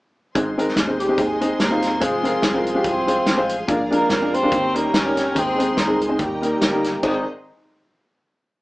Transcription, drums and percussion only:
0.35 kick, closed hi-hat
0.59 closed hi-hat
0.68 snare
0.76 kick, snare, closed hi-hat
1.00 closed hi-hat
1.18 kick, closed hi-hat
1.41 closed hi-hat
1.60 snare, closed hi-hat
1.82 snare, closed hi-hat
2.01 kick, closed hi-hat
2.25 closed hi-hat
2.42 kick, snare, closed hi-hat
2.66 closed hi-hat
2.84 kick, closed hi-hat
3.08 closed hi-hat
3.26 snare, closed hi-hat
3.49 closed hi-hat
3.68 kick, closed hi-hat
3.92 closed hi-hat
4.09 kick, snare, closed hi-hat
4.34 closed hi-hat
4.51 kick, closed hi-hat
4.75 closed hi-hat
4.94 snare, closed hi-hat
5.17 snare, closed hi-hat
5.36 kick, closed hi-hat
5.60 closed hi-hat
5.77 kick, snare, closed hi-hat
6.01 closed hi-hat
6.19 kick, closed hi-hat
6.43 closed hi-hat
6.61 snare, closed hi-hat
6.84 snare, closed hi-hat
7.03 kick, crash

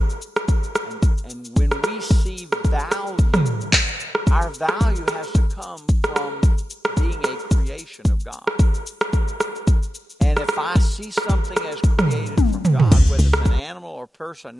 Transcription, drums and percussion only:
0.10 shaker
0.22 shaker
0.36 cross-stick, shaker
0.48 kick, shaker
0.63 shaker
0.75 cross-stick, shaker
0.91 shaker
1.02 kick, shaker
1.18 shaker
1.30 shaker
1.45 shaker
1.56 kick, shaker
1.71 cross-stick, shaker
1.84 cross-stick, shaker
2.11 kick, shaker
2.25 shaker
2.38 shaker
2.52 cross-stick, shaker
2.64 kick, shaker
2.79 shaker
2.91 cross-stick, shaker
3.07 shaker
3.19 kick, shaker
3.34 cross-stick, mid tom, shaker
3.46 shaker
3.61 shaker
3.73 kick, clap, shaker
3.88 shaker
4.00 shaker
4.15 cross-stick
4.27 kick, shaker
4.42 shaker
4.54 shaker
4.68 cross-stick, shaker
4.81 kick, shaker
4.96 shaker
5.08 cross-stick, shaker
5.23 shaker
5.35 kick, shaker
5.50 shaker
5.62 shaker
5.77 shaker
5.89 kick, shaker
6.04 cross-stick, shaker
6.16 cross-stick, shaker
6.43 kick, shaker
6.58 shaker
6.70 shaker
6.85 cross-stick, shaker
6.97 kick, shaker
7.12 shaker
7.24 cross-stick, shaker
7.39 shaker
7.51 kick, shaker
7.66 shaker
7.78 shaker
7.93 shaker
8.05 kick, shaker
8.20 shaker
8.32 shaker
8.47 cross-stick
8.59 kick, shaker
8.74 shaker
8.86 shaker
9.01 cross-stick, shaker
9.13 kick, shaker
9.28 shaker
9.40 cross-stick, shaker
9.55 shaker
9.67 kick, shaker
9.83 shaker
9.95 shaker
10.10 shaker
10.21 kick, shaker
10.36 cross-stick, shaker
10.49 cross-stick, shaker
10.76 kick, shaker
10.90 shaker
11.03 shaker
11.17 cross-stick, shaker
11.29 kick, shaker
11.44 shaker
11.56 cross-stick, shaker
11.72 shaker
11.84 kick, shaker
11.99 cross-stick, mid tom, shaker
12.11 shaker
12.26 shaker
12.38 kick, high tom, shaker
12.52 shaker
12.65 mid tom, shaker
12.80 floor tom
12.92 kick, crash, shaker
13.07 shaker
13.19 open hi-hat, shaker
13.33 cross-stick, shaker
13.45 kick, shaker

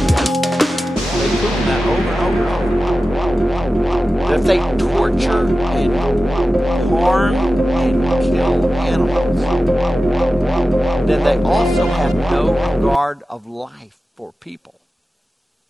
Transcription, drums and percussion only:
0.08 kick, open hi-hat, ride
0.17 snare, closed hi-hat, ride
0.26 closed hi-hat, open hi-hat
0.35 closed hi-hat
0.43 snare, closed hi-hat, ride
0.52 snare
0.61 snare, closed hi-hat, ride
0.70 snare
0.78 open hi-hat, ride
0.87 ride

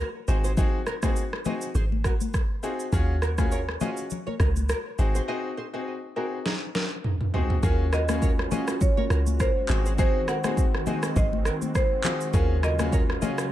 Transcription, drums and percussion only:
0.28 shaker
0.44 shaker
0.57 kick, low conga, shaker
0.87 cross-stick, shaker
1.03 kick, cross-stick, high conga, shaker
1.16 shaker
1.33 cross-stick
1.45 high conga, low conga, shaker
1.62 shaker
1.75 low conga, shaker
1.92 high conga
2.04 kick, cross-stick, shaker
2.21 high conga, shaker
2.34 kick, cross-stick, shaker
2.63 shaker
2.80 shaker
2.92 kick, low conga, shaker
3.22 cross-stick, shaker
3.38 kick, cross-stick, high conga, shaker
3.52 shaker
3.69 cross-stick
3.81 high conga, low conga, shaker
3.97 shaker
4.10 low conga, shaker
4.27 high conga
4.40 kick, cross-stick, shaker
4.56 high conga, shaker
4.69 cross-stick, shaker
4.99 shaker
5.15 shaker
6.46 snare
6.75 snare
7.04 mid tom
7.21 mid tom
7.34 floor tom
7.50 floor tom
7.63 kick, low conga, shaker
7.93 cross-stick, shaker
8.09 cross-stick, high conga, shaker
8.22 kick, shaker
8.39 cross-stick
8.51 high conga, low conga, shaker
8.68 cross-stick, shaker
8.81 kick, low conga, shaker
8.98 high conga
9.10 cross-stick, shaker
9.27 high conga, shaker
9.40 kick, cross-stick, shaker
9.69 clap, low conga, shaker
9.86 shaker
9.98 kick, low conga, shaker
10.28 cross-stick, shaker
10.44 cross-stick, high conga, shaker
10.57 kick, shaker
10.75 cross-stick
10.86 high conga, low conga, shaker
11.03 cross-stick, shaker
11.16 kick, low conga, shaker
11.33 high conga
11.45 cross-stick, shaker
11.62 high conga, shaker
11.75 kick, cross-stick, shaker
12.04 clap, low conga, shaker
12.21 shaker
12.33 kick, low conga, shaker
12.63 cross-stick, shaker
12.79 cross-stick, high conga, shaker
12.93 kick, shaker
13.10 cross-stick
13.22 high conga, low conga, shaker
13.38 cross-stick, shaker

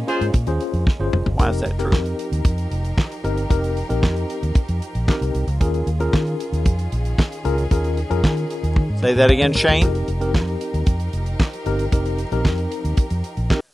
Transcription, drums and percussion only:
0.08 closed hi-hat
0.21 closed hi-hat
0.34 kick, closed hi-hat
0.47 closed hi-hat
0.60 closed hi-hat
0.74 closed hi-hat
0.87 kick, snare
1.13 mid tom
1.26 floor tom
1.39 kick, closed hi-hat
1.53 closed hi-hat
1.66 closed hi-hat
1.79 closed hi-hat
1.92 kick, snare, clap
2.06 closed hi-hat
2.19 closed hi-hat
2.33 closed hi-hat
2.45 kick, closed hi-hat
2.58 closed hi-hat
2.72 closed hi-hat
2.85 closed hi-hat
2.98 kick, snare, clap
3.12 closed hi-hat
3.24 closed hi-hat
3.37 closed hi-hat
3.50 kick, closed hi-hat
3.64 closed hi-hat
3.77 closed hi-hat
3.90 closed hi-hat
4.03 kick, snare, clap
4.16 closed hi-hat
4.30 closed hi-hat
4.43 closed hi-hat
4.55 kick, closed hi-hat
4.69 closed hi-hat
4.82 closed hi-hat
4.95 closed hi-hat
5.08 kick, snare, clap
5.22 closed hi-hat
5.35 closed hi-hat
5.48 closed hi-hat
5.61 kick, closed hi-hat
5.74 closed hi-hat
5.87 closed hi-hat
6.00 closed hi-hat
6.13 kick, snare, clap
6.27 closed hi-hat
6.40 closed hi-hat
6.54 closed hi-hat
6.66 kick, closed hi-hat
6.79 closed hi-hat
6.92 closed hi-hat
7.05 closed hi-hat
7.18 kick, snare, clap
7.32 closed hi-hat
7.45 closed hi-hat
7.58 closed hi-hat
7.71 kick, closed hi-hat
7.84 closed hi-hat
7.97 closed hi-hat
8.11 closed hi-hat
8.24 kick, snare, clap
8.37 closed hi-hat
8.50 closed hi-hat
8.64 closed hi-hat
8.76 kick, high tom
9.03 mid tom
9.29 kick, mid tom
9.42 mid tom
9.55 floor tom
9.68 floor tom
9.81 kick, closed hi-hat
9.95 closed hi-hat
10.08 closed hi-hat
10.21 closed hi-hat
10.34 kick, snare, clap
10.48 closed hi-hat
10.61 closed hi-hat
10.74 closed hi-hat
10.86 kick, closed hi-hat
11.00 closed hi-hat
11.13 closed hi-hat
11.26 closed hi-hat
11.40 kick, snare, clap
11.53 closed hi-hat
11.66 closed hi-hat
11.79 closed hi-hat
11.92 kick, closed hi-hat
12.06 closed hi-hat
12.18 closed hi-hat
12.32 closed hi-hat
12.45 kick, snare, clap
12.58 closed hi-hat
12.72 closed hi-hat
12.85 closed hi-hat
12.97 kick, closed hi-hat
13.10 closed hi-hat
13.24 closed hi-hat
13.37 closed hi-hat
13.50 kick, snare, clap

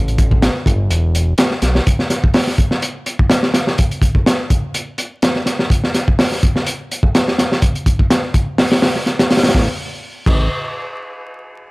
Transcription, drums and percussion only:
0.08 closed hi-hat
0.18 kick, closed hi-hat
0.31 kick
0.42 snare, closed hi-hat
0.66 kick, closed hi-hat
0.90 closed hi-hat
1.15 closed hi-hat
1.38 snare, closed hi-hat
1.51 snare
1.62 snare, closed hi-hat
1.75 snare
1.87 kick, closed hi-hat
1.99 snare
2.10 snare, closed hi-hat
2.24 kick
2.34 snare, open hi-hat
2.47 snare
2.58 kick, closed hi-hat
2.71 snare
2.82 closed hi-hat
3.06 closed hi-hat
3.19 kick
3.30 snare, closed hi-hat
3.43 snare
3.54 snare, closed hi-hat
3.67 snare
3.78 kick, closed hi-hat
3.91 closed hi-hat
4.02 kick, closed hi-hat
4.15 kick
4.26 snare, closed hi-hat
4.50 kick, closed hi-hat
4.74 closed hi-hat
4.98 closed hi-hat
5.22 snare, closed hi-hat
5.36 snare
5.46 snare, closed hi-hat
5.59 snare
5.70 kick, closed hi-hat
5.84 snare
5.94 snare, closed hi-hat
6.08 kick
6.19 snare, open hi-hat
6.32 snare
6.43 kick, closed hi-hat
6.56 snare
6.66 closed hi-hat
6.91 closed hi-hat
7.03 kick
7.15 snare, closed hi-hat
7.28 snare
7.38 snare, closed hi-hat
7.52 snare
7.62 kick, closed hi-hat
7.75 closed hi-hat
7.86 kick, closed hi-hat
7.99 kick
8.10 snare, closed hi-hat
8.34 kick, closed hi-hat
8.58 snare, open hi-hat
8.70 snare, open hi-hat
8.82 snare, open hi-hat
8.96 snare
9.06 snare, closed hi-hat
9.19 snare, closed hi-hat
9.30 snare, open hi-hat
9.37 snare, open hi-hat
9.43 snare, open hi-hat
9.49 snare, open hi-hat
9.54 kick, snare
10.26 kick, crash

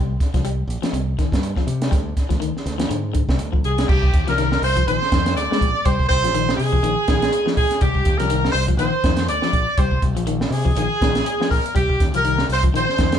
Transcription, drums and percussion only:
0.20 kick, snare, closed hi-hat
0.34 kick, snare, closed hi-hat
0.45 closed hi-hat
0.70 closed hi-hat
0.83 snare, closed hi-hat
0.94 closed hi-hat
1.19 kick, snare, closed hi-hat
1.32 kick, snare, closed hi-hat
1.43 closed hi-hat
1.56 kick, snare
1.68 closed hi-hat
1.82 snare, closed hi-hat
1.92 kick, snare, closed hi-hat
2.17 kick, snare, closed hi-hat
2.30 kick, snare, closed hi-hat
2.42 closed hi-hat
2.57 snare
2.66 snare, closed hi-hat
2.80 snare, closed hi-hat
2.91 closed hi-hat
3.15 kick, closed hi-hat
3.29 kick, snare
3.39 closed hi-hat
3.53 kick
3.64 closed hi-hat
3.78 snare, closed hi-hat
3.89 kick, crash
4.03 kick
4.14 kick, closed hi-hat
4.28 snare, closed hi-hat
4.38 snare, closed hi-hat
4.52 snare
4.63 open hi-hat
4.77 kick, closed hi-hat
4.88 closed hi-hat
5.02 snare
5.12 kick, snare, closed hi-hat
5.26 snare, closed hi-hat
5.38 snare, closed hi-hat
5.52 snare
5.61 kick, closed hi-hat
5.85 kick, closed hi-hat
5.99 kick
6.10 kick, closed hi-hat
6.24 snare, closed hi-hat
6.35 closed hi-hat
6.49 snare
6.59 open hi-hat
6.73 kick
6.84 closed hi-hat
7.08 kick, snare, closed hi-hat
7.22 snare, closed hi-hat
7.33 closed hi-hat
7.47 snare
7.57 kick, open hi-hat
7.71 snare, closed hi-hat
7.81 kick, closed hi-hat
7.95 kick
8.05 kick, closed hi-hat
8.20 snare, closed hi-hat
8.30 closed hi-hat
8.45 snare
8.54 open hi-hat
8.68 kick, closed hi-hat
8.79 closed hi-hat
9.04 kick, snare, closed hi-hat
9.17 snare, closed hi-hat
9.28 closed hi-hat
9.42 snare
9.53 kick, closed hi-hat
9.78 kick, closed hi-hat
9.91 kick
10.02 kick, closed hi-hat
10.17 closed hi-hat
10.27 closed hi-hat
10.41 snare
10.52 open hi-hat
10.66 kick
10.77 closed hi-hat
11.01 kick, snare, closed hi-hat
11.15 snare, closed hi-hat
11.26 closed hi-hat
11.41 snare
11.51 kick, snare, open hi-hat
11.66 closed hi-hat
11.76 kick, closed hi-hat
11.89 kick
12.00 kick, snare, closed hi-hat
12.14 closed hi-hat
12.25 closed hi-hat
12.38 snare
12.50 open hi-hat
12.63 kick, closed hi-hat
12.75 closed hi-hat
12.89 snare
12.98 kick, snare, closed hi-hat
13.12 snare, closed hi-hat

